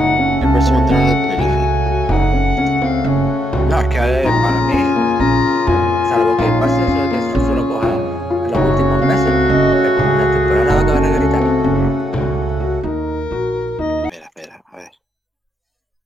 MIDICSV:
0, 0, Header, 1, 7, 480
1, 0, Start_track
1, 0, Tempo, 477707
1, 2103, Time_signature, 9, 3, 24, 8
1, 14164, End_track
2, 0, Start_track
2, 0, Title_t, "Soprano saxophone"
2, 0, Program_c, 0, 64
2, 0, Note_on_c, 0, 78, 97
2, 396, Note_off_c, 0, 78, 0
2, 442, Note_on_c, 0, 81, 83
2, 880, Note_off_c, 0, 81, 0
2, 912, Note_on_c, 0, 78, 96
2, 1412, Note_on_c, 0, 80, 92
2, 1427, Note_off_c, 0, 78, 0
2, 2130, Note_on_c, 0, 78, 101
2, 2145, Note_off_c, 0, 80, 0
2, 2850, Note_on_c, 0, 77, 79
2, 2865, Note_off_c, 0, 78, 0
2, 3092, Note_on_c, 0, 73, 71
2, 3107, Note_off_c, 0, 77, 0
2, 4039, Note_off_c, 0, 73, 0
2, 4267, Note_on_c, 0, 82, 98
2, 4745, Note_on_c, 0, 80, 90
2, 4760, Note_off_c, 0, 82, 0
2, 5218, Note_off_c, 0, 80, 0
2, 5224, Note_on_c, 0, 82, 96
2, 5702, Note_on_c, 0, 80, 95
2, 5717, Note_off_c, 0, 82, 0
2, 6404, Note_off_c, 0, 80, 0
2, 6410, Note_on_c, 0, 77, 81
2, 6634, Note_off_c, 0, 77, 0
2, 6640, Note_on_c, 0, 77, 87
2, 7373, Note_on_c, 0, 73, 77
2, 7388, Note_off_c, 0, 77, 0
2, 8340, Note_off_c, 0, 73, 0
2, 8570, Note_on_c, 0, 73, 97
2, 9024, Note_off_c, 0, 73, 0
2, 9053, Note_on_c, 0, 77, 84
2, 9544, Note_on_c, 0, 75, 94
2, 9559, Note_off_c, 0, 77, 0
2, 9777, Note_on_c, 0, 73, 88
2, 9792, Note_off_c, 0, 75, 0
2, 10025, Note_on_c, 0, 68, 80
2, 10040, Note_off_c, 0, 73, 0
2, 10745, Note_off_c, 0, 68, 0
2, 10752, Note_on_c, 0, 69, 84
2, 12386, Note_off_c, 0, 69, 0
2, 12921, Note_on_c, 0, 70, 81
2, 13830, Note_off_c, 0, 70, 0
2, 13866, Note_on_c, 0, 75, 85
2, 14114, Note_on_c, 0, 78, 81
2, 14129, Note_off_c, 0, 75, 0
2, 14164, Note_off_c, 0, 78, 0
2, 14164, End_track
3, 0, Start_track
3, 0, Title_t, "Clarinet"
3, 0, Program_c, 1, 71
3, 4258, Note_on_c, 1, 65, 101
3, 8271, Note_off_c, 1, 65, 0
3, 8586, Note_on_c, 1, 66, 107
3, 12621, Note_off_c, 1, 66, 0
3, 14164, End_track
4, 0, Start_track
4, 0, Title_t, "Felt piano"
4, 0, Program_c, 2, 0
4, 0, Note_on_c, 2, 63, 84
4, 107, Note_off_c, 2, 63, 0
4, 190, Note_on_c, 2, 61, 65
4, 349, Note_off_c, 2, 61, 0
4, 429, Note_on_c, 2, 61, 81
4, 588, Note_off_c, 2, 61, 0
4, 672, Note_on_c, 2, 60, 74
4, 830, Note_off_c, 2, 60, 0
4, 908, Note_on_c, 2, 61, 74
4, 1229, Note_off_c, 2, 61, 0
4, 1381, Note_on_c, 2, 66, 69
4, 1704, Note_off_c, 2, 66, 0
4, 1868, Note_on_c, 2, 66, 65
4, 2028, Note_off_c, 2, 66, 0
4, 2105, Note_on_c, 2, 63, 74
4, 2266, Note_off_c, 2, 63, 0
4, 2345, Note_on_c, 2, 61, 59
4, 2506, Note_off_c, 2, 61, 0
4, 2590, Note_on_c, 2, 61, 71
4, 2749, Note_off_c, 2, 61, 0
4, 2831, Note_on_c, 2, 60, 66
4, 2990, Note_off_c, 2, 60, 0
4, 3066, Note_on_c, 2, 61, 68
4, 3388, Note_off_c, 2, 61, 0
4, 3545, Note_on_c, 2, 66, 71
4, 3868, Note_off_c, 2, 66, 0
4, 4025, Note_on_c, 2, 66, 63
4, 4186, Note_off_c, 2, 66, 0
4, 4263, Note_on_c, 2, 63, 69
4, 4425, Note_off_c, 2, 63, 0
4, 4507, Note_on_c, 2, 61, 59
4, 4668, Note_off_c, 2, 61, 0
4, 4743, Note_on_c, 2, 61, 73
4, 4905, Note_off_c, 2, 61, 0
4, 4982, Note_on_c, 2, 58, 69
4, 5145, Note_off_c, 2, 58, 0
4, 5229, Note_on_c, 2, 61, 76
4, 5551, Note_off_c, 2, 61, 0
4, 5708, Note_on_c, 2, 65, 72
4, 6030, Note_off_c, 2, 65, 0
4, 6190, Note_on_c, 2, 65, 66
4, 6350, Note_off_c, 2, 65, 0
4, 6431, Note_on_c, 2, 63, 81
4, 6591, Note_off_c, 2, 63, 0
4, 6669, Note_on_c, 2, 61, 66
4, 6830, Note_off_c, 2, 61, 0
4, 6904, Note_on_c, 2, 61, 74
4, 7066, Note_off_c, 2, 61, 0
4, 7145, Note_on_c, 2, 58, 67
4, 7307, Note_off_c, 2, 58, 0
4, 7381, Note_on_c, 2, 61, 74
4, 7706, Note_off_c, 2, 61, 0
4, 7861, Note_on_c, 2, 65, 71
4, 8186, Note_off_c, 2, 65, 0
4, 8344, Note_on_c, 2, 65, 75
4, 8506, Note_off_c, 2, 65, 0
4, 8584, Note_on_c, 2, 63, 79
4, 8746, Note_off_c, 2, 63, 0
4, 8823, Note_on_c, 2, 61, 63
4, 8986, Note_off_c, 2, 61, 0
4, 9068, Note_on_c, 2, 61, 79
4, 9229, Note_off_c, 2, 61, 0
4, 9310, Note_on_c, 2, 60, 67
4, 9470, Note_off_c, 2, 60, 0
4, 9544, Note_on_c, 2, 61, 76
4, 9867, Note_off_c, 2, 61, 0
4, 10022, Note_on_c, 2, 66, 78
4, 10345, Note_off_c, 2, 66, 0
4, 10505, Note_on_c, 2, 66, 75
4, 10666, Note_off_c, 2, 66, 0
4, 10744, Note_on_c, 2, 63, 73
4, 10905, Note_off_c, 2, 63, 0
4, 10981, Note_on_c, 2, 61, 61
4, 11143, Note_off_c, 2, 61, 0
4, 11226, Note_on_c, 2, 61, 76
4, 11386, Note_off_c, 2, 61, 0
4, 11455, Note_on_c, 2, 60, 76
4, 11619, Note_off_c, 2, 60, 0
4, 11702, Note_on_c, 2, 61, 73
4, 12024, Note_off_c, 2, 61, 0
4, 12186, Note_on_c, 2, 66, 68
4, 12507, Note_off_c, 2, 66, 0
4, 12663, Note_on_c, 2, 66, 73
4, 12824, Note_off_c, 2, 66, 0
4, 12900, Note_on_c, 2, 63, 72
4, 13222, Note_off_c, 2, 63, 0
4, 13382, Note_on_c, 2, 66, 70
4, 13703, Note_off_c, 2, 66, 0
4, 13856, Note_on_c, 2, 63, 66
4, 14018, Note_off_c, 2, 63, 0
4, 14089, Note_on_c, 2, 63, 60
4, 14164, Note_off_c, 2, 63, 0
4, 14164, End_track
5, 0, Start_track
5, 0, Title_t, "Harmonium"
5, 0, Program_c, 3, 20
5, 0, Note_on_c, 3, 49, 73
5, 0, Note_on_c, 3, 57, 67
5, 0, Note_on_c, 3, 66, 78
5, 4233, Note_off_c, 3, 66, 0
5, 4234, Note_off_c, 3, 57, 0
5, 4237, Note_off_c, 3, 49, 0
5, 4270, Note_on_c, 3, 58, 62
5, 4270, Note_on_c, 3, 68, 76
5, 4272, Note_on_c, 3, 49, 69
5, 6408, Note_off_c, 3, 58, 0
5, 6434, Note_on_c, 3, 61, 67
5, 8550, Note_off_c, 3, 68, 0
5, 8569, Note_off_c, 3, 61, 0
5, 8575, Note_on_c, 3, 57, 63
5, 8578, Note_on_c, 3, 66, 78
5, 12856, Note_off_c, 3, 57, 0
5, 12857, Note_off_c, 3, 66, 0
5, 12865, Note_off_c, 3, 49, 0
5, 14164, End_track
6, 0, Start_track
6, 0, Title_t, "Upright bass"
6, 0, Program_c, 4, 32
6, 0, Note_on_c, 4, 30, 93
6, 359, Note_off_c, 4, 30, 0
6, 413, Note_on_c, 4, 37, 81
6, 836, Note_off_c, 4, 37, 0
6, 900, Note_on_c, 4, 30, 100
6, 1111, Note_off_c, 4, 30, 0
6, 1377, Note_on_c, 4, 37, 80
6, 2008, Note_off_c, 4, 37, 0
6, 2099, Note_on_c, 4, 30, 90
6, 2520, Note_off_c, 4, 30, 0
6, 2584, Note_on_c, 4, 37, 74
6, 3003, Note_off_c, 4, 37, 0
6, 3059, Note_on_c, 4, 30, 96
6, 3271, Note_off_c, 4, 30, 0
6, 3545, Note_on_c, 4, 37, 78
6, 4173, Note_off_c, 4, 37, 0
6, 4253, Note_on_c, 4, 34, 98
6, 4678, Note_off_c, 4, 34, 0
6, 4749, Note_on_c, 4, 41, 83
6, 5167, Note_off_c, 4, 41, 0
6, 5219, Note_on_c, 4, 34, 88
6, 5432, Note_off_c, 4, 34, 0
6, 5701, Note_on_c, 4, 41, 86
6, 6332, Note_off_c, 4, 41, 0
6, 6422, Note_on_c, 4, 34, 95
6, 6843, Note_off_c, 4, 34, 0
6, 6903, Note_on_c, 4, 41, 82
6, 7324, Note_off_c, 4, 41, 0
6, 7384, Note_on_c, 4, 34, 104
6, 7595, Note_off_c, 4, 34, 0
6, 7868, Note_on_c, 4, 41, 76
6, 8496, Note_off_c, 4, 41, 0
6, 8588, Note_on_c, 4, 30, 97
6, 9006, Note_off_c, 4, 30, 0
6, 9061, Note_on_c, 4, 37, 83
6, 9482, Note_off_c, 4, 37, 0
6, 9541, Note_on_c, 4, 30, 95
6, 9753, Note_off_c, 4, 30, 0
6, 10020, Note_on_c, 4, 37, 82
6, 10650, Note_off_c, 4, 37, 0
6, 10748, Note_on_c, 4, 30, 96
6, 11165, Note_off_c, 4, 30, 0
6, 11225, Note_on_c, 4, 37, 81
6, 11643, Note_off_c, 4, 37, 0
6, 11699, Note_on_c, 4, 30, 100
6, 11910, Note_off_c, 4, 30, 0
6, 12186, Note_on_c, 4, 37, 79
6, 12812, Note_off_c, 4, 37, 0
6, 12895, Note_on_c, 4, 39, 84
6, 13316, Note_off_c, 4, 39, 0
6, 13372, Note_on_c, 4, 34, 73
6, 13794, Note_off_c, 4, 34, 0
6, 13852, Note_on_c, 4, 39, 75
6, 14164, Note_off_c, 4, 39, 0
6, 14164, End_track
7, 0, Start_track
7, 0, Title_t, "Frame drum"
7, 193, Note_on_c, 9, 64, 17
7, 294, Note_off_c, 9, 64, 0
7, 1394, Note_on_c, 9, 64, 52
7, 1495, Note_off_c, 9, 64, 0
7, 1871, Note_on_c, 9, 64, 20
7, 1972, Note_off_c, 9, 64, 0
7, 2101, Note_on_c, 9, 64, 54
7, 2201, Note_off_c, 9, 64, 0
7, 2359, Note_on_c, 9, 64, 17
7, 2460, Note_off_c, 9, 64, 0
7, 2832, Note_on_c, 9, 64, 43
7, 2933, Note_off_c, 9, 64, 0
7, 3547, Note_on_c, 9, 64, 55
7, 3648, Note_off_c, 9, 64, 0
7, 4281, Note_on_c, 9, 64, 54
7, 4381, Note_off_c, 9, 64, 0
7, 4509, Note_on_c, 9, 64, 20
7, 4610, Note_off_c, 9, 64, 0
7, 4754, Note_on_c, 9, 64, 16
7, 4855, Note_off_c, 9, 64, 0
7, 4985, Note_on_c, 9, 64, 45
7, 5086, Note_off_c, 9, 64, 0
7, 5698, Note_on_c, 9, 64, 59
7, 5798, Note_off_c, 9, 64, 0
7, 6181, Note_on_c, 9, 64, 21
7, 6282, Note_off_c, 9, 64, 0
7, 6416, Note_on_c, 9, 64, 57
7, 6517, Note_off_c, 9, 64, 0
7, 6653, Note_on_c, 9, 64, 17
7, 6754, Note_off_c, 9, 64, 0
7, 6903, Note_on_c, 9, 64, 17
7, 7003, Note_off_c, 9, 64, 0
7, 7141, Note_on_c, 9, 64, 46
7, 7241, Note_off_c, 9, 64, 0
7, 7864, Note_on_c, 9, 64, 55
7, 7964, Note_off_c, 9, 64, 0
7, 8357, Note_on_c, 9, 64, 18
7, 8457, Note_off_c, 9, 64, 0
7, 8588, Note_on_c, 9, 64, 55
7, 8688, Note_off_c, 9, 64, 0
7, 8839, Note_on_c, 9, 64, 18
7, 8939, Note_off_c, 9, 64, 0
7, 9075, Note_on_c, 9, 64, 17
7, 9176, Note_off_c, 9, 64, 0
7, 9318, Note_on_c, 9, 64, 49
7, 9419, Note_off_c, 9, 64, 0
7, 10040, Note_on_c, 9, 64, 58
7, 10141, Note_off_c, 9, 64, 0
7, 10520, Note_on_c, 9, 64, 20
7, 10621, Note_off_c, 9, 64, 0
7, 10751, Note_on_c, 9, 64, 56
7, 10852, Note_off_c, 9, 64, 0
7, 10992, Note_on_c, 9, 64, 17
7, 11093, Note_off_c, 9, 64, 0
7, 11470, Note_on_c, 9, 64, 44
7, 11570, Note_off_c, 9, 64, 0
7, 11708, Note_on_c, 9, 64, 18
7, 11809, Note_off_c, 9, 64, 0
7, 11958, Note_on_c, 9, 64, 19
7, 12059, Note_off_c, 9, 64, 0
7, 12196, Note_on_c, 9, 64, 53
7, 12296, Note_off_c, 9, 64, 0
7, 12423, Note_on_c, 9, 64, 16
7, 12523, Note_off_c, 9, 64, 0
7, 14164, End_track
0, 0, End_of_file